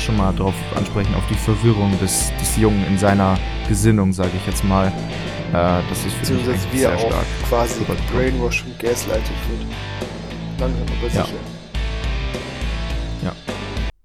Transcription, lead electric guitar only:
0.00 0.17 A4 loud
0.78 0.91 D6 loud
0.91 1.04 C6 medium
1.04 1.18 D6 medium
1.18 1.33 C6 medium
1.33 1.46 A5 medium
1.47 1.62 C6 loud
1.62 1.75 A5 loud
1.75 1.90 G5 loud
1.90 2.05 A5 medium
2.05 2.21 G5 medium
2.21 2.35 E5 medium
2.35 2.49 G5 medium
2.51 3.63 G5 loud
4.39 4.53 D6 loud
4.54 4.67 C6 medium
4.68 4.84 A5 loud
4.84 4.97 G5 loud
4.97 5.10 E5 medium
5.12 5.28 D#5 loud
5.28 5.42 D5 medium
5.42 5.57 C5 loud
5.57 5.70 A4 loud
5.73 5.99 A4 loud

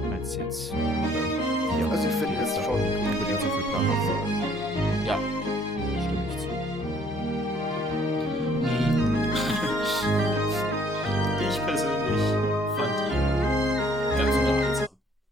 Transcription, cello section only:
0.00 0.21 G#3 medium
0.71 1.01 G3 medium
1.03 1.38 D#4 medium
1.38 1.70 C4 medium
1.70 1.86 A#3 medium
1.86 2.21 G#3 medium
2.21 2.71 G3 medium
2.71 3.05 G#3 medium
3.05 3.41 D#4 medium
3.41 3.74 C#4 medium
3.74 3.90 C4 loud
3.90 4.25 A#3 medium
4.24 4.42 G#3 medium
4.42 4.75 F3 medium
4.75 4.92 D#3 medium
4.92 5.09 G#3 medium
5.09 5.44 C4 medium
5.44 5.77 G#3 medium
5.77 5.94 G3 medium
5.93 6.29 F3 medium
6.29 6.48 D#3 medium
6.47 6.82 F3 medium
6.82 8.81 G3 medium
8.97 9.26 G#2 medium
10.01 10.29 G#2 medium
11.04 11.33 G2 medium
12.08 12.36 G#2 medium
13.10 13.38 C#3 medium
14.12 14.39 C#3 medium

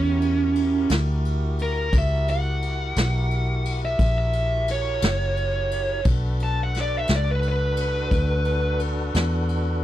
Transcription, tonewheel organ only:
0.00 1.89 E4 medium
0.00 1.89 F#4 medium
0.00 1.89 G4 medium
0.00 1.90 A#4 medium
1.92 6.01 E4 medium
1.92 6.01 F#4 medium
1.92 6.01 G4 medium
1.92 6.01 A#4 medium
6.07 9.84 D4 medium
6.07 9.84 F#4 medium
6.07 9.84 A4 medium
6.07 9.84 B4 medium

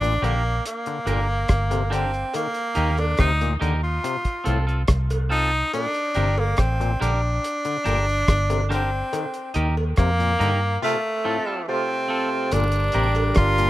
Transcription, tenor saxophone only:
0.00 0.26 D4 loud
0.24 0.66 A#3 medium
0.67 1.89 A#3 medium
1.94 2.32 C4 medium
2.36 3.01 A#3 medium
3.00 3.19 D4 medium
3.19 3.53 D#4 loud
3.84 4.64 F4 medium
5.31 5.71 D#4 loud
5.74 6.40 D4 loud
6.39 6.61 A#3 medium
6.59 7.01 C4 medium
7.02 8.67 D4 loud
8.73 9.53 C4 medium
9.98 10.78 A#3 loud
10.83 11.64 A3 medium
11.68 12.55 C4 medium
12.53 13.37 D4 loud
13.37 13.69 F4 loud

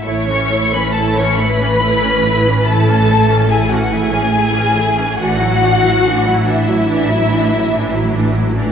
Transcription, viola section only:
0.05 0.26 A3 medium
0.05 0.26 E4 medium
0.29 0.51 E3 medium
0.29 0.51 C#4 medium
0.51 0.72 A3 medium
0.51 0.72 E4 medium
0.73 0.94 E3 medium
0.73 0.94 C#4 medium
0.96 1.15 A3 medium
0.96 1.15 E4 medium
1.17 1.38 E3 medium
1.17 1.38 C#4 medium
1.38 1.59 A3 medium
1.38 1.59 E4 medium
1.60 1.81 E3 medium
1.60 1.81 C#4 medium
1.80 2.01 A3 medium
1.80 2.00 E4 medium
2.03 2.24 E3 medium
2.03 2.24 C#4 medium
2.25 2.46 A3 medium
2.25 2.46 E4 medium
2.46 2.67 E3 medium
2.46 2.67 C#4 medium
2.68 2.86 A3 medium
2.68 2.86 E4 medium
2.87 3.08 E3 medium
2.87 3.08 C#4 medium
3.08 3.29 A3 medium
3.08 3.29 E4 medium
3.29 3.49 E3 medium
3.29 3.49 C#4 medium
3.49 3.68 A3 medium
3.49 3.68 E4 medium
3.70 3.91 E3 medium
3.70 3.91 C#4 medium
3.92 4.12 A3 medium
3.92 4.12 E4 medium
4.12 4.33 E3 medium
4.12 4.32 C#4 medium
4.33 4.52 A3 medium
4.33 4.53 E4 medium
4.54 4.75 E3 medium
4.54 4.76 C#4 medium
4.75 4.97 A3 medium
4.75 4.97 E4 medium
4.96 5.17 E3 medium
4.96 5.18 C#4 medium
5.18 5.39 E3 medium
5.18 5.39 D4 medium
5.40 5.62 F#3 medium
5.40 5.62 E4 medium
5.62 5.84 E3 medium
5.62 5.83 D4 medium
5.83 6.05 F#3 medium
5.83 6.05 E4 medium
6.04 6.24 E3 medium
6.04 6.24 D4 medium
6.25 6.47 F#3 medium
6.25 6.47 E4 medium
6.46 6.68 E3 medium
6.46 6.68 D4 medium
6.67 6.89 F#3 medium
6.67 6.89 E4 medium
6.88 7.08 E3 medium
6.88 7.08 D4 medium
7.09 7.30 F#3 medium
7.09 7.31 E4 medium
7.31 7.52 E3 medium
7.31 7.52 D4 medium
7.52 7.73 F#3 medium
7.52 7.73 E4 medium
7.73 7.92 E3 medium
7.73 7.92 D4 medium
7.93 8.14 F#3 medium
7.93 8.14 E4 medium
8.14 8.35 E3 medium
8.14 8.35 D4 medium
8.35 8.57 F#3 medium
8.35 8.57 E4 medium
8.54 8.71 E3 medium
8.54 8.71 D4 medium

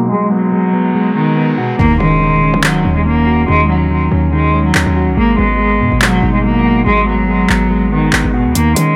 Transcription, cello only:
0.10 0.29 G#3 loud
0.32 1.12 F#3 medium
1.16 1.56 D#3 medium
1.58 1.77 B2 medium
1.79 1.98 A#3 loud
2.00 2.60 G#3 medium
2.64 2.94 F#3 medium
2.96 3.05 G#3 medium
3.06 3.46 A#3 medium
3.48 3.67 G#3 loud
3.69 4.29 F#3 medium
4.33 4.63 G#3 medium
4.65 5.14 F#3 medium
5.17 5.37 A#3 loud
5.39 5.98 G#3 medium
6.02 6.32 F#3 loud
6.34 6.43 G#3 medium
6.44 6.84 A#3 medium
6.86 7.05 G#3 loud
7.08 7.88 F#3 medium
7.92 8.32 D#3 medium
8.34 8.53 B2 medium
8.55 8.74 A#3 loud
8.76 8.95 G#3 medium

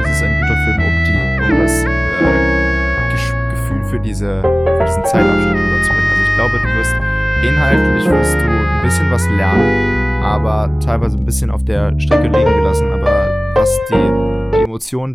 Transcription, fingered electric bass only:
0.05 0.74 D2 medium
0.78 1.16 E2 medium
1.14 1.49 C2 medium
1.52 2.08 B1 medium
2.24 2.93 C2 loud
2.97 3.66 A#1 medium
3.71 4.40 G1 loud
4.44 5.00 E1 medium
5.04 muted fingered electric bass stroke soft
5.17 5.86 F1 medium
5.90 6.59 G1 medium
6.63 6.97 A#1 loud
6.99 7.34 G#1 medium
7.36 7.93 C#2 medium
8.10 8.79 D2 loud
8.83 9.52 F2 medium
9.56 9.90 G1 loud
9.93 10.27 B1 medium
10.30 10.99 D2 medium
11.02 11.72 C2 medium
11.75 12.45 D2 medium
12.48 12.84 D2 medium
12.84 13.19 C2 medium
13.22 13.78 F#1 medium
13.82 muted fingered electric bass stroke soft
13.94 14.64 G1 medium

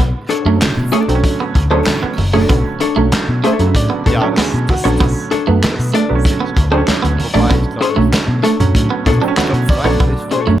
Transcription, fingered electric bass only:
0.00 0.12 B1 loud
0.45 0.58 F#2 loud
0.62 muted fingered electric bass stroke soft
0.77 0.90 B2 medium
1.08 1.21 B1 medium
1.55 1.81 D2 medium
2.03 muted fingered electric bass stroke soft
2.19 2.44 F#1 medium
2.50 2.62 B1 loud
2.97 3.09 B1 medium
3.13 muted fingered electric bass stroke soft
3.28 3.41 B2 loud
3.59 3.72 F#2 medium
3.75 3.87 A2 medium
4.06 4.19 B2 medium
4.54 4.66 B2 medium
4.85 4.97 A#1 medium
5.01 5.13 B1 medium
5.48 5.60 F#2 medium
5.64 muted fingered electric bass stroke soft
5.79 5.91 B2 medium
6.11 6.23 B1 medium
6.57 6.82 D2 medium
6.89 muted fingered electric bass stroke soft
7.04 7.16 D2 medium
7.35 7.48 A#1 loud
7.51 7.63 B1 medium
7.97 8.10 B1 medium
8.28 8.41 B2 medium
8.60 8.72 F#2 medium
8.75 8.88 A2 loud
9.06 9.19 B2 medium
9.53 9.66 B2 loud
9.84 9.97 A#1 medium
10.00 10.13 B1 medium
10.48 10.58 F#2 medium

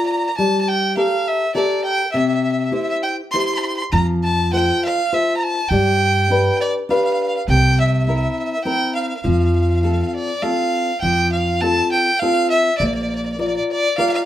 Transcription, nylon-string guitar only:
0.00 0.27 F4 soft
0.00 0.27 A#4 soft
0.00 0.28 D5 medium
0.38 0.95 G3 medium
0.97 1.44 G4 soft
0.97 1.44 A4 soft
0.97 1.44 A#4 medium
1.55 2.02 G4 medium
1.55 2.02 A4 soft
1.55 2.03 A#4 medium
2.14 2.71 C3 medium
2.71 3.20 E4 soft
2.71 3.20 G4 soft
2.71 3.20 C5 soft
3.34 3.81 E4 soft
3.34 3.81 G4 soft
3.34 3.82 C5 soft
3.93 4.50 F3 medium
4.53 5.00 F4 soft
4.53 5.00 A4 soft
4.53 5.00 C5 soft
5.12 5.60 F4 soft
5.12 5.60 A4 soft
5.12 5.59 C5 medium
5.71 6.28 G3 medium
6.30 6.77 D4 soft
6.30 6.77 G4 soft
6.30 6.78 B4 soft
6.89 7.36 D4 soft
6.89 7.37 G4 soft
6.89 7.37 B4 medium
7.49 8.05 C3 medium
8.07 8.54 C4 soft
8.07 8.54 E4 soft
8.07 8.55 A#4 soft
8.65 9.12 C4 medium
8.65 9.12 E4 soft
8.65 9.13 A#4 medium
9.24 9.81 F3 medium
9.83 10.30 C4 soft
9.83 10.30 F4 soft
9.83 10.31 A4 soft
10.42 10.90 C4 soft
10.42 10.90 F4 soft
10.42 10.90 A4 medium
11.03 11.60 F3 medium
11.61 12.09 C4 soft
11.61 12.10 F4 soft
11.61 12.10 A4 medium
12.22 12.69 C4 soft
12.22 12.69 F4 soft
12.22 12.69 A4 medium
12.81 13.37 A#3 medium
13.39 13.85 F4 soft
13.39 13.86 A#4 soft
13.39 13.86 D5 soft
13.98 14.25 F4 medium
13.98 14.25 A#4 medium
13.98 14.25 D5 medium

